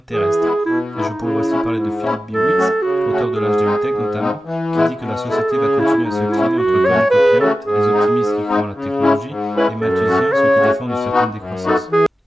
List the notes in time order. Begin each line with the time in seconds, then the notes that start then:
0.11 E3 G#4
0.41 G#3 B3 E4
0.66 B2 E4
0.95 G#3 B3 D#4 E4
1.19 C#3
1.23 E4
1.50 G#3 C#4 E4
1.74 G#2
2.03 G#3 C#4 E4
2.30 F#2 A4
2.58 A3 C#4 F#4
2.82 C#3 F#4
3.11 A3 C#4 F#4
3.35 G#2 G#4
3.64 G#3 C4 D#4
3.90 G#2
4.20 G#3 C4 D#4
4.45 E3
4.75 G#3 B3 E4
4.98 B2
5.28 G#3 B3 E4 A4
5.51 C#3 G#4
5.80 G#3 C#4 E4
6.05 G#2 D#4
6.31 E4
6.36 G#3 C#4 E4
6.58 F#2 F#4
6.85 A3 C#5
6.90 C#4 F#4
7.10 C#3 B4
7.40 A3 C#4 F#4 A4
7.65 G#2 G#4
7.93 G#3 C4 D#4
8.19 G#2
8.49 G#3 C4 D#4
8.75 C#3
9.02 G#3 C#4 E4
9.28 G#2
9.56 G#3 C#4 E4 B4
9.80 F#2 A4
10.08 A3 C#4 F#4
10.32 C#3 C#5
10.60 A3 C#4 F#4
10.84 B2
11.12 B3 D#4 F#4
11.37 F#2
11.65 B3 D#4 F#4 A4
11.89 E3
11.93 G#4